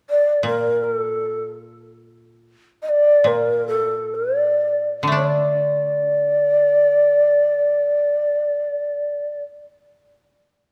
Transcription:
0.10 D5
0.43 A#2 A#4
0.84 A4
2.83 D#5
2.89 D5
3.24 A#2 A#4
3.68 A4
4.15 D5
5.03 D3
5.07 A3
5.12 D4 C#5
5.27 D5

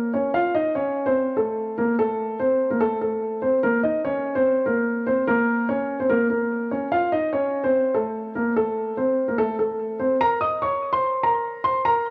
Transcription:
Already playing: A#3 A#4
0.14 C#4 C#5
0.34 F4 F5
0.55 D#4 D#5
0.75 C#4 C#5
1.06 C4 C5
1.37 A3 A4
1.78 A#3 A#4
1.99 A3 A4
2.40 C4 C5
2.70 A#3 A#4
2.81 A3 A4
3.01 A3 A4
3.42 C4 C5
3.63 A#3 A#4
3.83 D#4 D#5
4.05 C#4 C#5
4.35 C4 C5
4.66 A#3 A#4
5.07 C4 C5
5.27 A#3 A#4
5.69 C#4 C#5
6.00 C4 C5
6.10 A#3 A#4
6.30 A#3 A#4
6.71 C#4 C#5
6.92 F4 F5
7.12 D#4 D#5
7.33 C#4 C#5
7.64 C4 C5
7.94 A3 A4
8.35 A#3 A#4
8.56 A3 A4
8.97 C4 C5
9.28 A#3 A#4
9.38 A3 A4
9.59 A3 A4
9.99 C4 C5
10.21 A#4 A#5
10.41 D#5 D#6
10.62 C#5 C#6
10.93 C5 C6
11.23 A#4 A#5
11.64 C5 C6
11.85 A#4 A#5

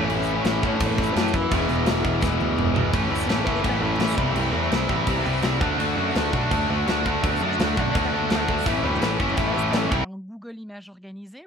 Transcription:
Already playing: A2 E3 A3 C#4 E4
0.10 A1, crash
0.45 A1, snare, crash
0.62 A2 E3 A3 C#4 E4, kick
0.80 A1, kick, crash
0.98 kick
1.14 F#2 A2 E3 A3, snare, crash
1.34 kick
1.50 E1 E2 B2 E3 G#3 B3, kick, crash
1.54 E4
1.69 E1
1.86 E1, snare, crash
2.04 E1, kick
2.21 E1 E3 G#3 B3 E4, kick, snare
2.40 D2, high tom
2.58 E1, mid tom
2.74 E1 E2 B2 E3, floor tom
2.93 A1 A2 E3 A3 C#4 E4, kick, crash
3.09 D2 A2 E3 A3 C#4 E4
3.27 A1 A2 E3 A3 C#4 E4, snare, crash
3.45 F#1 A2 E3 A3 C#4 E4, kick
3.62 A1 A2 E3 A3 C#4 E4, kick, crash
3.81 A1 A2 E3 A3 C#4 E4
3.98 A1 A2 E3 A3 C#4 E4, snare, crash
4.16 C2 C3 E3 G3 C4 E4, kick
4.34 C2 C3 E3 G3 C4 E4, crash
4.52 E2 C3 E3 G3 C4 E4
4.70 C2 C3 E3 G3 C4 E4, snare, crash
4.88 A1 C3 E3 G3 C4 E4, kick
5.06 C2 C3 E3 G3 C4 E4, kick, crash
5.25 C2 C3 E3 G3 C4 E4
5.42 C2 C3 E3 G3 C4 E4, snare, crash
5.60 D2 D3 A3 D4 F#4, kick
5.78 D2 D3 A3 D4 F#4, crash
5.96 F#2 D3 A3 D4 F#4
6.15 D2 D3 A3 D4 F#4, snare, crash
6.33 B1 D3 A3 D4 F#4, kick
6.51 D2 D3 A3 D4 F#4, kick, crash
6.69 D2 D3 A3 D4 F#4
6.87 D2 D3 A3 D4 F#4, snare, crash
7.05 D3 A3 D4 F#4, kick
7.23 D2 D3 A3 D4 F#4, kick, crash
7.41 F#2 D3 A3 D4 F#4
7.59 D2 D3 A3 D4 F#4, snare, crash
7.77 B1 D3 A3 D4 F#4, kick
7.95 D2 D3 A3 D4 F#4, kick, crash
8.12 D2 D3 A3 D4 F#4
8.30 D2 D3 A3 D4 F#4, snare, crash
8.48 D3 A3 D4 F#4, kick
8.66 A1 A2 E3 A3 C#4 E4, kick, crash
8.83 D2 A2 E3 A3 C#4 E4
9.01 A1 A2 E3 A3 C#4 E4, snare, crash
9.19 F#1 A2 E3 A3 C#4 E4, kick
9.37 A1 A2 E3 A3 C#4 E4, kick, crash
9.56 A1 A2 E3 A3 C#4 E4
9.73 A1 A2 E3 A3 C#4 E4, snare, crash
9.91 C2 C3 G3 C4 E4, kick

